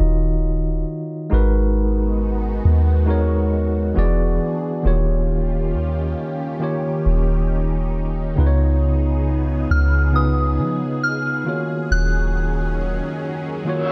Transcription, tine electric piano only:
0.00 0.64 D#3 medium
0.00 0.65 D#4 medium
0.00 0.65 F4 medium
0.00 0.66 F#4 medium
0.00 0.66 D#5 medium
1.30 2.41 G#3 medium
1.30 2.41 D#4 medium
1.30 2.42 F#4 medium
1.30 2.42 A#4 medium
1.34 2.43 B4 medium
3.06 3.96 G#3 medium
3.06 3.96 D#4 medium
3.06 3.95 F#4 medium
3.06 3.97 A#4 medium
3.10 3.98 C#5 medium
3.94 4.69 E3 medium
3.94 4.69 B3 medium
3.94 4.70 F#4 medium
3.94 4.71 G#4 medium
3.99 4.71 D5 loud
4.83 5.94 D#3 medium
4.83 5.94 A#3 medium
4.83 5.95 F4 medium
4.83 5.95 G4 medium
4.87 5.96 C#5 medium
6.59 7.70 D#3 medium
6.59 7.71 A#3 medium
6.59 7.71 F4 medium
6.59 7.72 G4 medium
6.64 7.72 C#5 medium
8.36 9.47 C#3 medium
8.36 9.47 B3 medium
8.36 9.48 D#4 medium
8.36 9.48 F4 medium
8.40 8.46 B4 medium
8.47 9.52 C#5 medium
10.12 11.23 C#3 medium
10.12 11.23 B3 medium
10.12 11.24 D#4 medium
10.12 11.25 F4 medium
10.16 11.25 B4 medium
11.44 12.88 D#3 medium
11.44 12.89 A#3 medium
11.44 12.89 F4 medium
11.44 12.90 F#4 medium
11.49 12.90 C#5 medium
13.65 13.91 D#3 medium
13.65 13.91 A#3 medium
13.65 13.91 F4 medium
13.65 13.91 F#4 medium
13.69 13.91 C#5 medium

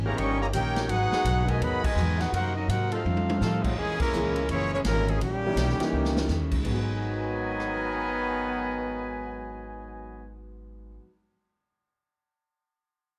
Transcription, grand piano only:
4.14 4.35 G#3 medium
4.14 4.35 A#3 medium
4.14 4.35 C#4 medium
4.14 4.35 E4 medium
4.14 4.35 G#4 medium
5.46 5.79 E3 medium
5.46 5.79 A#3 medium
5.46 5.79 C#4 medium
5.46 5.79 D#4 medium
5.46 5.79 G4 medium
5.80 6.27 E3 medium
5.80 6.27 A#3 medium
5.80 6.27 C#4 medium
5.80 6.27 D#4 medium
5.80 6.27 G4 loud
6.53 10.90 G#2 medium
6.59 10.96 G#3 medium
6.65 11.02 B3 medium
6.72 11.06 F#4 medium
6.78 11.09 B4 medium

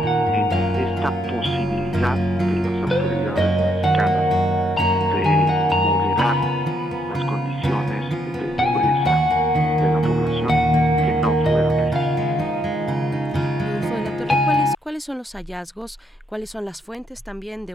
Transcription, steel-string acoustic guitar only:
0.00 0.26 A#2 medium
0.00 0.49 D#3 medium
0.00 0.50 A#3 soft
0.00 0.45 D#4 medium
0.00 0.52 F#4 medium
0.26 0.50 G#2 medium
0.50 1.92 F#2 medium
0.50 0.74 A#3 medium
0.50 1.94 C#4 soft
0.50 0.96 F4 medium
0.74 1.23 A#3 soft
0.96 2.38 F#3 medium
0.96 1.44 F4 medium
1.24 1.93 A#3 soft
1.44 2.39 C#3 medium
1.44 1.92 F4 medium
1.93 3.29 F#2 medium
1.93 2.15 A#3 medium
1.93 3.37 C#4 medium
1.93 2.39 F4 medium
2.16 2.63 A#3 soft
2.39 3.28 F#3 medium
2.39 2.86 F4 medium
2.64 3.29 A#3 medium
2.87 3.29 C#3 medium
2.87 3.34 F4 medium
3.36 4.29 F#2 medium
3.36 3.57 A#3 medium
3.36 4.79 C#4 medium
3.36 3.82 F#4 medium
3.59 4.05 A#3 soft
3.83 5.23 D#3 medium
3.83 4.30 F#4 medium
4.07 4.77 A#3 medium
4.30 4.77 F#2 medium
4.30 4.77 F#4 medium
4.78 5.68 F#2 medium
4.78 4.99 A#3 medium
4.78 6.18 C#4 medium
4.78 5.23 F#4 medium
5.01 5.46 A#3 medium
5.24 6.19 D#3 medium
5.24 5.69 F#4 medium
5.47 6.13 A#3 medium
5.69 6.12 F#2 medium
5.69 6.12 F#4 medium
6.17 6.65 C#3 medium
6.17 6.41 B3 medium
6.17 7.62 C#4 medium
6.17 6.65 F4 medium
6.42 6.90 B3 medium
6.66 8.09 F3 medium
6.66 7.14 F4 medium
6.91 7.62 B3 medium
7.15 7.62 C#3 medium
7.15 7.62 F4 medium
7.63 8.11 C#3 medium
7.63 7.86 B3 medium
7.63 9.01 C#4 medium
7.63 8.10 F4 medium
7.87 8.33 B3 medium
8.11 9.00 F3 medium
8.11 9.05 F4 medium
8.34 9.00 B3 medium
8.58 8.82 B2 medium
8.83 9.06 C#3 medium
9.05 10.47 D#2 medium
9.05 10.01 F#4 medium
9.30 9.77 A#3 medium
9.55 10.96 D#3 medium
9.55 10.26 C#4 medium
9.78 10.73 A#3 medium
10.03 10.97 A#2 medium
10.03 10.48 F#4 medium
10.27 10.97 C#4 soft
10.48 11.91 D#2 medium
10.48 11.44 F#4 medium
10.74 11.21 A#3 medium
10.98 12.38 D#3 medium
10.98 11.68 C#4 medium
11.23 11.87 A#3 medium
11.44 11.91 A#2 medium
11.44 11.86 F#4 medium
11.70 11.87 C#4 soft
11.92 12.39 C#3 medium
11.92 12.87 F4 medium
12.17 12.63 G#3 soft
12.39 13.81 F3 medium
12.39 13.12 D#4 medium
12.64 13.58 G#3 medium
12.88 13.33 C#3 medium
12.88 13.34 F4 medium
13.12 13.83 D#4 medium
13.34 13.81 C#3 medium
13.34 14.29 F4 medium
13.60 14.04 G#3 medium
13.82 14.71 F3 medium
13.82 14.54 D#4 medium
14.06 14.75 G#3 medium
14.30 14.71 C#3 medium
14.30 14.75 F4 medium
14.54 14.75 D#4 medium

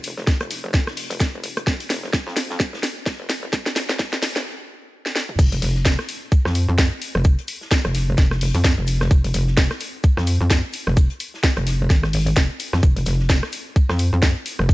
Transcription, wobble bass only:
0.00 0.15 F1 medium
0.17 0.39 F1 loud
0.41 0.62 F1 medium
0.64 1.08 F1 loud
1.10 1.42 F1 medium
1.43 1.65 F1 loud
1.67 2.01 F1 medium
2.03 2.25 F1 medium
2.27 2.71 F2 medium
2.73 2.81 F1 loud
3.06 3.18 F1 medium
3.20 3.41 F1 loud
3.43 3.64 F1 loud
3.66 3.87 F1 loud
3.89 4.11 F1 loud
4.13 4.34 F1 medium
4.36 4.46 F1 loud
5.39 5.50 F1 medium
5.52 5.61 F1 loud
5.62 5.97 F1 loud
6.45 6.66 F2 loud
6.69 6.90 F2 medium
7.15 7.36 F1 loud
7.85 8.16 F1 medium
8.18 8.52 F1 loud
8.55 8.76 F2 loud
8.78 9.09 F1 loud
9.11 9.22 F1 loud
9.24 9.33 F1 loud
9.34 9.69 F1 loud
10.17 10.38 F2 loud
10.41 10.62 F2 medium
10.87 11.08 F1 loud
11.57 11.88 F1 medium
11.90 12.35 G#1 loud
12.36 12.48 F1 loud
12.73 12.81 F2 medium
12.83 12.94 F1 medium
12.96 13.05 F1 loud
13.06 13.41 F1 loud
13.90 14.11 F2 medium
14.13 14.34 F2 medium
14.59 14.74 F1 loud

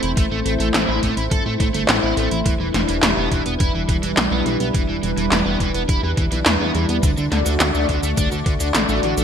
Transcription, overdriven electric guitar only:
0.03 0.10 E4 medium
0.17 0.24 A3 medium
0.31 0.39 A3 medium
0.46 0.53 A3 medium
0.60 0.67 A3 loud
0.74 0.81 A3 medium
0.88 0.99 E4 medium
1.03 1.14 A3 loud
1.17 1.24 E4 medium
1.31 1.42 A4 medium
1.46 1.53 A3 medium
1.60 1.67 A3 medium
1.74 1.81 A3 loud
1.89 1.96 A3 medium
2.03 2.14 E4 medium
2.17 2.28 A3 loud
2.31 2.39 E4 medium
2.46 2.53 E3 medium
2.60 2.67 E3 medium
2.74 2.81 E3 medium
2.89 2.96 E3 loud
3.03 3.10 E3 medium
3.17 3.28 B3 medium
3.32 3.42 E3 loud
3.46 3.53 B3 medium
3.60 3.71 E4 medium
3.75 3.82 E3 medium
3.89 3.96 E3 medium
4.03 4.10 E3 loud
4.17 4.24 E3 medium
4.32 4.42 B3 medium
4.46 4.57 E3 loud
4.60 4.67 B3 medium
4.75 4.82 E3 medium
4.89 4.96 E3 medium
5.03 5.10 E3 medium
5.17 5.24 E3 loud
5.32 5.39 E3 medium
5.46 5.57 B3 medium
5.60 5.71 E3 loud
5.74 5.82 B3 medium
5.89 6.00 E4 medium
6.03 6.10 E3 medium
6.18 6.25 E3 medium
6.32 6.39 E3 loud
6.46 6.53 E3 medium
6.60 6.71 B3 medium
6.75 6.85 E3 loud
6.89 6.96 B3 medium
7.03 7.10 D3 medium
7.18 7.25 D3 medium
7.32 7.39 D3 medium
7.46 7.53 D3 loud
7.60 7.67 D3 medium
7.75 7.85 A3 medium
7.89 7.99 D3 loud
8.03 8.10 A3 medium
8.17 8.28 D4 medium
8.32 8.39 D3 medium
8.46 8.53 D3 medium
8.60 8.67 D3 loud
8.75 8.82 D3 medium
8.89 8.99 A3 medium
9.03 9.14 D3 loud
9.17 9.24 A3 medium

